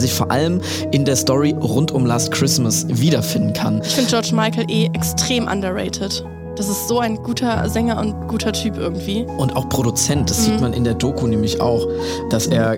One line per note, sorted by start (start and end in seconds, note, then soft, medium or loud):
0.00 2.18 F#2 medium
0.00 1.45 D#3 soft
0.00 1.24 B3 soft
0.00 0.56 B4 soft
0.00 1.44 C#5 medium
0.00 0.79 D#5 medium
0.12 1.02 A4 soft
0.35 0.80 D#4 soft
0.57 3.29 B4 soft
0.80 2.20 D#4 soft
0.80 2.20 D#5 medium
1.03 2.20 A4 soft
1.24 2.60 B3 soft
1.24 2.20 F#5 medium
1.46 1.91 D#3 soft
1.69 2.19 F#3 soft
1.93 2.20 D#3 soft
2.16 4.98 G#2 medium
2.16 5.36 E5 medium
2.38 4.26 E3 soft
2.61 4.03 B3 soft
2.84 3.78 G#4 soft
3.06 3.53 E4 soft
3.06 4.99 D#5 medium
3.30 6.02 B4 soft
3.54 7.44 E4 soft
3.80 5.61 G#4 soft
4.04 5.36 B3 soft
4.04 6.23 G#5 medium
4.28 4.71 E3 soft
4.52 5.16 G#3 soft
4.73 4.99 E3 soft
4.95 7.53 E2 medium
4.95 5.69 F#5 medium
5.17 6.66 G#3 soft
5.37 5.82 B3 soft
5.37 8.40 E5 medium
5.62 6.24 G#4 soft
5.83 6.44 B3 soft
6.04 8.40 B4 medium
6.25 8.20 G#4 medium
6.25 9.27 G#5 medium
6.45 7.75 B3 soft
6.67 7.11 G#3 soft
6.67 10.16 B5 medium
6.89 7.31 B2 soft
7.12 10.17 G#3 soft
7.32 7.57 B2 soft
7.54 10.14 E2 medium
7.54 8.99 F#5 loud
7.77 9.49 B3 medium
7.99 9.27 C#4 medium
8.21 9.07 G#4 medium
8.41 8.84 B4 medium
8.41 11.01 E5 medium
8.64 11.27 C#5 medium
8.85 10.18 B4 medium
9.08 10.18 G#4 medium
9.28 10.58 C#4 soft
9.28 10.17 G#5 medium
9.50 9.91 B3 soft
9.71 10.17 B2 medium
9.93 10.17 B3 medium
10.14 12.67 E2 medium
10.14 12.67 F#5 loud
10.37 12.20 A#3 soft
10.60 11.97 C#4 medium
10.80 11.74 F#4 medium
11.02 11.50 A#4 medium
11.02 12.67 E5 medium
11.28 12.67 C#5 medium
11.52 12.67 A#4 medium
11.75 12.67 F#4 medium
11.98 12.67 C#4 soft
11.98 12.67 A#5 medium
12.22 12.67 A#3 medium
12.45 12.67 E3 medium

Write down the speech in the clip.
sich vor allem in der Story rund um Last Christmas wiederfinden kann. Ich finde George Michael eh extrem underrated. Das ist so ein guter Sänger und guter Typ irgendwie. Und auch Produzent, das sieht man in der Doku nämlich auch, dass er